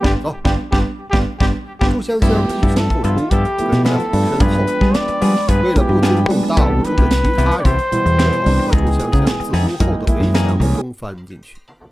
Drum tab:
CC |----------------|x---------------|----------------|----------------|
HH |----------------|--xxxxxxxxxxxxo-|xxx-xxo-x-x-xxo-|x-xxxxxxxxxxxxo-|
SD |o--o-o--o-o--o--|----o------oo---|---oo--o----o---|----o-------o---|
BD |o--o-o--o-o--o--|o--o-o--o-------|o--o----o-o-----|o--o-o--o-------|

CC |----------------|
HH |xxx-xxo-x-x-xxo-|
SD |----o-oo---oo---|
BD |o--o----o-o-----|